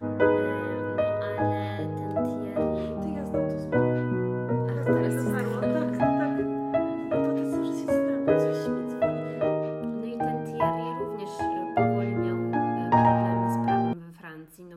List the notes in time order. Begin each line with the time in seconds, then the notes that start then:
Already playing: G#2 D#3 B3 B4 D#5 G#5
0.20 D#4 G#4 B4
0.98 D#5
1.38 G#2 B4 D#5 G#5
1.79 D#3
2.16 B3 E5
2.56 D#2 G4 A#4 D#5
2.97 G3
3.34 D#3 C#5
3.72 B2 D#4 F#4 B4
4.11 F#3
4.49 B2 A#4
4.86 B2 E4 G#4 B4
5.26 G#3
5.62 B3 D#5
6.00 C#3 D#5 E5 G#5
6.38 G#4
6.74 E4 E5
7.11 C#3 A#4 D#5
7.52 E4
7.88 C#4 C#5
8.27 D#3 G#4 B4 D#5
8.65 B3
9.02 D#3 E5
9.41 D#3 G4 A#4 D#5
9.81 A#3
10.20 D#3 G5
10.60 E3 E5 G#5 B5
11.00 G#4
11.39 E4 G#5
11.77 A#2 G#4 D5 F5
12.16 F4
12.53 D4 G#5
12.92 A#2 D#5 G5 A#5
12.98 G#5
13.05 D#5 G5 A#5
13.31 A#4
13.68 G4 G5